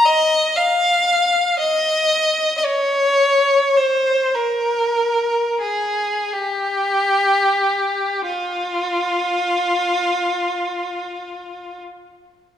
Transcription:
0.06 0.55 D#5 medium
0.57 1.59 F5 medium
1.59 2.55 D#5 medium
2.58 2.64 D#5 soft
2.65 3.76 C#5 medium
3.76 4.34 C5 medium
4.35 5.60 A#4 medium
5.61 6.31 G#4 medium
6.33 8.25 G4 medium
8.25 11.80 F4 medium

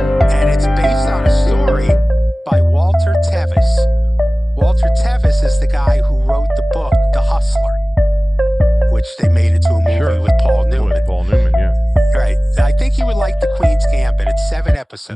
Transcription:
0.00 0.17 G1 loud
0.00 0.21 G2 loud
0.00 0.42 D3 medium
0.00 0.63 G3 medium
0.00 0.84 C4 loud
0.00 0.42 D4 medium
0.00 0.16 C5 medium
0.00 0.20 C5 medium
0.21 1.22 G1 loud
0.21 1.26 G2 medium
0.21 0.61 D5 loud
0.21 0.37 E5 loud
0.42 1.47 D3 medium
0.42 0.81 D5 medium
0.63 1.45 G3 medium
0.63 1.03 G5 medium
0.84 1.25 C4 medium
0.84 1.23 E5 medium
1.04 1.89 D4 medium
1.26 1.86 G1 loud
1.26 1.89 C4 medium
1.26 1.65 D5 medium
1.47 1.89 G3 medium
1.68 1.89 D3 medium
1.68 1.84 C5 medium
1.89 2.29 A1 loud
1.89 2.06 D5 loud
2.10 2.49 C5 medium
2.52 3.53 E2 loud
2.52 2.91 D5 medium
2.94 3.10 E5 medium
3.15 3.31 D5 medium
3.35 3.52 C5 medium
3.57 4.58 A1 loud
3.57 3.73 E5 loud
3.77 4.17 C5 medium
4.19 4.59 D5 medium
4.61 5.22 A1 loud
4.61 4.78 C5 medium
4.83 5.22 E5 medium
5.24 5.85 G1 loud
5.24 5.41 D5 medium
5.45 5.85 C5 medium
5.87 6.88 G1 loud
5.87 6.27 D5 medium
6.29 6.46 E5 medium
6.50 6.67 D5 medium
6.71 6.88 C5 medium
6.92 7.93 G1 loud
6.92 7.09 E5 loud
7.13 7.53 D5 medium
7.55 7.95 E5 medium
7.97 8.58 G1 loud
7.97 8.37 D5 medium
8.39 8.56 C5 medium
8.60 9.00 A1 loud
8.60 8.77 D5 loud
8.81 9.21 C5 medium
9.23 10.24 E2 loud
9.23 9.63 D5 medium
9.65 9.82 E5 medium
9.86 10.03 D5 medium
10.07 10.24 C5 medium
10.28 11.29 A1 loud
10.28 10.45 E5 loud
10.49 10.88 C5 medium
10.91 11.30 D5 medium
11.32 11.93 A1 loud
11.32 11.49 C5 medium
11.54 11.93 E5 medium
11.96 12.56 G1 loud
11.96 12.13 D5 medium
12.17 12.56 C5 medium
12.59 13.60 G1 loud
12.59 12.98 D5 medium
13.01 13.17 E5 medium
13.21 13.38 D5 medium
13.42 13.59 C5 medium
13.63 14.65 G1 loud
13.63 13.80 E5 loud
13.84 14.24 D5 medium
14.26 14.66 E5 medium
14.68 14.75 G1 loud
14.68 14.75 D5 medium

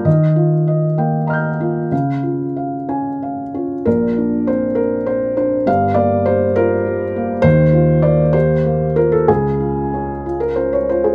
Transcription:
0.05 1.88 D#3 medium
0.05 0.53 D#5 medium
0.36 0.84 F4 medium
0.68 1.16 D#5 medium
0.98 1.48 A#3 soft
0.98 1.48 G5 medium
1.27 1.79 D#5 soft
1.27 1.88 A#5 soft
1.27 1.89 F6 soft
1.33 1.91 G6 soft
1.60 1.92 A#3 soft
1.60 1.92 F4 soft
1.91 3.82 C#3 medium
1.91 2.44 F5 soft
2.23 2.75 F4 soft
2.57 3.08 F5 soft
2.89 3.41 C#4 soft
2.89 3.41 G#5 soft
3.23 3.74 F5 soft
3.54 3.86 C#4 soft
3.54 3.86 F4 soft
3.85 5.64 A#1 medium
3.85 5.64 A#2 medium
3.85 4.47 A#4 medium
4.18 4.66 D4 soft
4.47 4.96 C4 soft
4.47 4.77 C5 medium
4.75 5.07 A#4 medium
5.06 5.55 C4 soft
5.06 5.35 C5 medium
5.37 5.67 D4 soft
5.37 5.67 C5 medium
5.66 7.40 G1 medium
5.66 7.40 G2 medium
5.66 5.97 F5 loud
5.94 6.43 A#3 medium
5.94 6.26 D5 medium
6.26 6.74 G3 soft
6.26 6.56 C5 medium
6.56 7.03 F4 medium
6.56 7.44 A#4 loud
6.87 7.33 G3 medium
7.16 7.45 A#3 medium
7.42 9.23 D#2 medium
7.42 9.24 D#3 medium
7.42 8.03 C5 loud
7.73 8.21 F4 medium
8.02 8.53 A#3 medium
8.02 8.33 D5 medium
8.33 8.84 G4 medium
8.33 8.96 C5 loud
8.65 9.16 A#3 medium
8.96 9.29 F4 medium
8.96 9.12 A#4 medium
9.12 9.28 A4 medium
9.28 11.14 C#2 medium
9.28 11.14 C#3 medium
9.28 10.40 G#4 loud
9.60 10.11 F4 soft
9.94 10.44 C#4 medium
10.26 10.76 F4 soft
10.40 10.56 A#4 medium
10.56 11.07 C#4 soft
10.56 10.72 C5 medium
10.73 10.88 C#5 medium
10.89 11.14 F4 soft
10.89 11.04 C5 medium
11.04 11.14 G#4 medium

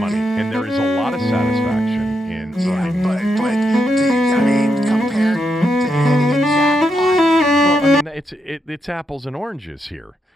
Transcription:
0.00 0.14 G#3 medium
0.13 0.53 A3 medium
0.54 0.59 B3 soft
0.66 1.05 C#4 medium
1.05 1.16 B3 soft
1.17 1.69 A2 soft
1.17 1.71 B3 medium
1.71 2.27 A3 soft
2.54 2.80 F#3 medium
2.83 2.95 E3 medium
2.96 3.20 F#3 medium
3.21 3.33 G#3 medium
3.35 3.41 A3 medium
3.41 3.47 B3 medium
3.49 3.72 A3 medium
3.74 3.86 B3 medium
3.87 4.11 C#4 medium
4.10 4.36 B3 medium
4.37 4.72 C#3 medium
4.37 4.75 A3 medium
4.75 4.87 G#3 medium
4.88 5.00 A3 medium
5.02 5.14 B3 medium
5.14 5.39 A3 medium
5.39 5.64 E3 medium
5.64 5.91 B3 medium
5.91 6.04 D3 medium
6.05 6.31 B3 medium
6.32 6.44 C#4 medium
6.43 6.81 D4 medium
6.82 6.94 E4 medium
6.93 7.18 F#4 medium
7.18 7.44 E4 medium
7.42 7.81 D4 medium
7.82 7.94 C#4 medium
7.95 8.01 D4 loud

